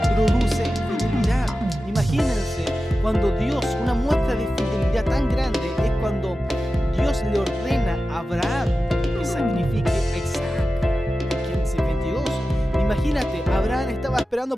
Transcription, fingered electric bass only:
0, 0, Header, 1, 2, 480
1, 0, Start_track
1, 0, Key_signature, -1, "major"
1, 0, Tempo, 479616
1, 280, Time_signature, 4, 2, 24, 8
1, 14262, End_track
2, 0, Start_track
2, 0, Title_t, "Fingered electric bass"
2, 0, Program_c, 0, 33
2, 43, Note_on_c, 0, 31, 100
2, 265, Note_off_c, 0, 31, 0
2, 282, Note_on_c, 0, 29, 107
2, 864, Note_off_c, 0, 29, 0
2, 1010, Note_on_c, 0, 33, 90
2, 1480, Note_off_c, 0, 33, 0
2, 1480, Note_on_c, 0, 36, 92
2, 1925, Note_off_c, 0, 36, 0
2, 1962, Note_on_c, 0, 31, 96
2, 2183, Note_off_c, 0, 31, 0
2, 2200, Note_on_c, 0, 29, 83
2, 2547, Note_off_c, 0, 29, 0
2, 2574, Note_on_c, 0, 29, 69
2, 2665, Note_off_c, 0, 29, 0
2, 2671, Note_on_c, 0, 29, 88
2, 3357, Note_off_c, 0, 29, 0
2, 3393, Note_on_c, 0, 36, 73
2, 4078, Note_off_c, 0, 36, 0
2, 4111, Note_on_c, 0, 36, 93
2, 4461, Note_off_c, 0, 36, 0
2, 4489, Note_on_c, 0, 36, 73
2, 4585, Note_off_c, 0, 36, 0
2, 4591, Note_on_c, 0, 36, 83
2, 5040, Note_off_c, 0, 36, 0
2, 5070, Note_on_c, 0, 36, 77
2, 5757, Note_off_c, 0, 36, 0
2, 5788, Note_on_c, 0, 36, 88
2, 6366, Note_off_c, 0, 36, 0
2, 6402, Note_on_c, 0, 36, 76
2, 6504, Note_off_c, 0, 36, 0
2, 6509, Note_on_c, 0, 36, 88
2, 7196, Note_off_c, 0, 36, 0
2, 7236, Note_on_c, 0, 36, 68
2, 7682, Note_off_c, 0, 36, 0
2, 7715, Note_on_c, 0, 34, 90
2, 8162, Note_off_c, 0, 34, 0
2, 8329, Note_on_c, 0, 34, 74
2, 8428, Note_off_c, 0, 34, 0
2, 8437, Note_on_c, 0, 34, 86
2, 8883, Note_off_c, 0, 34, 0
2, 8920, Note_on_c, 0, 34, 83
2, 9603, Note_off_c, 0, 34, 0
2, 9636, Note_on_c, 0, 31, 81
2, 9860, Note_off_c, 0, 31, 0
2, 9880, Note_on_c, 0, 29, 83
2, 10227, Note_off_c, 0, 29, 0
2, 10245, Note_on_c, 0, 29, 70
2, 10346, Note_off_c, 0, 29, 0
2, 10363, Note_on_c, 0, 29, 84
2, 11045, Note_off_c, 0, 29, 0
2, 11077, Note_on_c, 0, 36, 67
2, 11762, Note_off_c, 0, 36, 0
2, 11792, Note_on_c, 0, 36, 93
2, 12143, Note_off_c, 0, 36, 0
2, 12173, Note_on_c, 0, 36, 77
2, 12267, Note_off_c, 0, 36, 0
2, 12273, Note_on_c, 0, 36, 86
2, 12722, Note_off_c, 0, 36, 0
2, 12753, Note_on_c, 0, 36, 75
2, 13440, Note_off_c, 0, 36, 0
2, 13475, Note_on_c, 0, 36, 93
2, 14052, Note_off_c, 0, 36, 0
2, 14098, Note_on_c, 0, 36, 75
2, 14195, Note_off_c, 0, 36, 0
2, 14202, Note_on_c, 0, 36, 95
2, 14262, Note_off_c, 0, 36, 0
2, 14262, End_track
0, 0, End_of_file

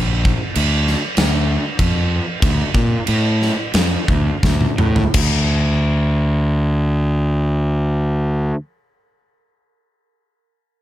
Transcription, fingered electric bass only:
0, 0, Header, 1, 2, 480
1, 0, Start_track
1, 0, Key_signature, -1, "minor"
1, 0, Tempo, 621118
1, 1876, Tempo, 670391
1, 1877, Time_signature, 4, 2, 24, 8
1, 3316, Tempo, 728155
1, 7518, End_track
2, 0, Start_track
2, 0, Title_t, "Fingered electric bass"
2, 0, Program_c, 0, 33
2, 0, Note_on_c, 0, 34, 103
2, 247, Note_off_c, 0, 34, 0
2, 433, Note_on_c, 0, 38, 106
2, 724, Note_off_c, 0, 38, 0
2, 905, Note_on_c, 0, 38, 97
2, 1202, Note_off_c, 0, 38, 0
2, 1383, Note_on_c, 0, 41, 94
2, 1687, Note_off_c, 0, 41, 0
2, 1873, Note_on_c, 0, 38, 97
2, 2018, Note_off_c, 0, 38, 0
2, 2101, Note_on_c, 0, 46, 92
2, 2248, Note_off_c, 0, 46, 0
2, 2343, Note_on_c, 0, 45, 90
2, 2639, Note_off_c, 0, 45, 0
2, 2815, Note_on_c, 0, 41, 96
2, 2969, Note_off_c, 0, 41, 0
2, 3059, Note_on_c, 0, 38, 96
2, 3215, Note_off_c, 0, 38, 0
2, 3309, Note_on_c, 0, 38, 97
2, 3456, Note_off_c, 0, 38, 0
2, 3542, Note_on_c, 0, 45, 87
2, 3691, Note_off_c, 0, 45, 0
2, 3781, Note_on_c, 0, 38, 96
2, 6001, Note_off_c, 0, 38, 0
2, 7518, End_track
0, 0, End_of_file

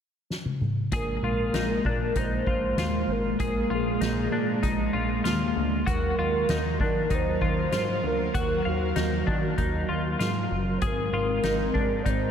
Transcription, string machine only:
0, 0, Header, 1, 2, 480
1, 0, Start_track
1, 0, Tempo, 618557
1, 715, Time_signature, 4, 2, 24, 8
1, 9550, End_track
2, 0, Start_track
2, 0, Title_t, "String machine"
2, 0, Program_c, 0, 50
2, 702, Note_on_c, 0, 56, 77
2, 705, Note_on_c, 0, 58, 63
2, 4517, Note_off_c, 0, 56, 0
2, 4519, Note_off_c, 0, 58, 0
2, 4551, Note_on_c, 0, 77, 70
2, 4553, Note_on_c, 0, 54, 76
2, 4553, Note_on_c, 0, 70, 80
2, 8362, Note_off_c, 0, 77, 0
2, 8363, Note_off_c, 0, 54, 0
2, 8363, Note_off_c, 0, 70, 0
2, 8393, Note_on_c, 0, 79, 89
2, 8394, Note_on_c, 0, 60, 68
2, 8396, Note_on_c, 0, 56, 70
2, 9550, Note_off_c, 0, 56, 0
2, 9550, Note_off_c, 0, 60, 0
2, 9550, Note_off_c, 0, 79, 0
2, 9550, End_track
0, 0, End_of_file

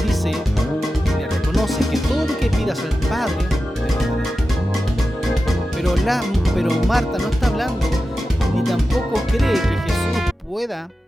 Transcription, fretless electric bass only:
0, 0, Header, 1, 3, 480
1, 0, Start_track
1, 0, Tempo, 490597
1, 73, Time_signature, 4, 2, 24, 8
1, 10089, End_track
2, 0, Start_track
2, 0, Title_t, "Fretless electric bass"
2, 0, Program_c, 0, 35
2, 76, Note_on_c, 0, 41, 90
2, 285, Note_off_c, 0, 41, 0
2, 449, Note_on_c, 0, 44, 85
2, 682, Note_off_c, 0, 44, 0
2, 682, Note_on_c, 0, 51, 78
2, 931, Note_on_c, 0, 41, 73
2, 945, Note_off_c, 0, 51, 0
2, 1139, Note_off_c, 0, 41, 0
2, 1277, Note_on_c, 0, 41, 81
2, 1392, Note_off_c, 0, 41, 0
2, 1515, Note_on_c, 0, 36, 77
2, 1731, Note_off_c, 0, 36, 0
2, 1750, Note_on_c, 0, 39, 73
2, 1968, Note_off_c, 0, 39, 0
2, 1995, Note_on_c, 0, 39, 84
2, 2205, Note_off_c, 0, 39, 0
2, 2372, Note_on_c, 0, 43, 81
2, 2614, Note_off_c, 0, 43, 0
2, 2614, Note_on_c, 0, 48, 86
2, 2849, Note_on_c, 0, 39, 77
2, 2863, Note_off_c, 0, 48, 0
2, 3058, Note_off_c, 0, 39, 0
2, 3202, Note_on_c, 0, 39, 76
2, 3315, Note_off_c, 0, 39, 0
2, 3439, Note_on_c, 0, 36, 89
2, 3553, Note_off_c, 0, 36, 0
2, 3673, Note_on_c, 0, 34, 79
2, 3790, Note_off_c, 0, 34, 0
2, 3919, Note_on_c, 0, 34, 86
2, 4126, Note_off_c, 0, 34, 0
2, 4292, Note_on_c, 0, 39, 78
2, 4533, Note_off_c, 0, 39, 0
2, 4533, Note_on_c, 0, 43, 85
2, 4772, Note_on_c, 0, 34, 81
2, 4787, Note_off_c, 0, 43, 0
2, 4979, Note_off_c, 0, 34, 0
2, 5116, Note_on_c, 0, 34, 91
2, 5231, Note_off_c, 0, 34, 0
2, 5361, Note_on_c, 0, 41, 95
2, 5474, Note_off_c, 0, 41, 0
2, 5596, Note_on_c, 0, 37, 87
2, 5710, Note_off_c, 0, 37, 0
2, 5837, Note_on_c, 0, 37, 97
2, 6044, Note_off_c, 0, 37, 0
2, 6207, Note_on_c, 0, 41, 92
2, 6437, Note_off_c, 0, 41, 0
2, 6437, Note_on_c, 0, 46, 84
2, 6684, Note_on_c, 0, 37, 81
2, 6699, Note_off_c, 0, 46, 0
2, 6894, Note_off_c, 0, 37, 0
2, 7023, Note_on_c, 0, 37, 86
2, 7143, Note_off_c, 0, 37, 0
2, 7271, Note_on_c, 0, 37, 109
2, 7387, Note_off_c, 0, 37, 0
2, 7503, Note_on_c, 0, 36, 79
2, 7623, Note_off_c, 0, 36, 0
2, 7751, Note_on_c, 0, 36, 89
2, 7961, Note_off_c, 0, 36, 0
2, 8119, Note_on_c, 0, 40, 84
2, 8353, Note_off_c, 0, 40, 0
2, 8353, Note_on_c, 0, 46, 90
2, 8600, Note_on_c, 0, 36, 86
2, 8615, Note_off_c, 0, 46, 0
2, 8812, Note_off_c, 0, 36, 0
2, 8953, Note_on_c, 0, 36, 84
2, 9069, Note_off_c, 0, 36, 0
2, 9191, Note_on_c, 0, 43, 100
2, 9308, Note_off_c, 0, 43, 0
2, 9435, Note_on_c, 0, 43, 83
2, 9550, Note_off_c, 0, 43, 0
2, 9675, Note_on_c, 0, 41, 89
2, 10001, Note_off_c, 0, 41, 0
2, 10049, Note_on_c, 0, 41, 84
2, 10089, Note_off_c, 0, 41, 0
2, 10089, End_track
3, 0, Start_track
3, 0, Title_t, "Muted fretless electric bass strokes"
3, 9084, Note_on_c, 9, 29, 38
3, 9182, Note_off_c, 9, 29, 0
3, 9575, Note_on_c, 9, 29, 41
3, 9673, Note_off_c, 9, 29, 0
3, 10089, End_track
0, 0, End_of_file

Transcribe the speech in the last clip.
dice y le reconoce que todo lo que pidas al Padre te lo dará. Pero, la, pero Marta no está hablando ni tampoco cree que Jesús pueda